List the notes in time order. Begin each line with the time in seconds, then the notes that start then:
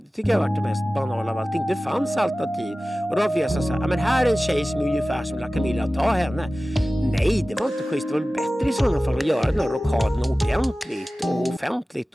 0.23 G#2 G3
0.29 A#3 C4 G#5
0.33 D#4
1.12 G5
1.92 D#5
2.33 F5
3.13 D#5
3.48 C#2 F3
3.53 C3 G#3 C#5
3.58 D#4
3.94 F5
4.18 D#5
5.53 C#2 F3 G#3 C4
5.58 D#4
6.76 G#1 G3 A#3 C4 D#4, kick
7.18 kick
7.57 C5, finger snap
8.38 A#4
8.62 muted fingered electric bass stroke
8.78 C2 G#4, kick
9.20 finger snap, muted fingered electric bass stroke
9.43 D#2, kick
9.60 G4
9.84 D2
10.00 C#2 A#4, kick, closed hi-hat
10.24 closed hi-hat
10.40 G#4, kick, closed hi-hat
10.64 closed hi-hat
10.81 finger snap, closed hi-hat
11.07 closed hi-hat
11.22 F3 C4 D#4 G4, closed hi-hat
11.45 closed hi-hat